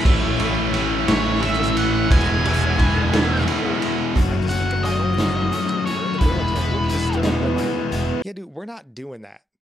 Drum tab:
CC |x-----|------|------|------|
RD |-xxxxx|xxxxxx|------|------|
HH |------|------|xxxxxx|xxxxxx|
SD |---o--|---o--|---o--|---o--|
BD |o-----|o-o---|o-----|o-----|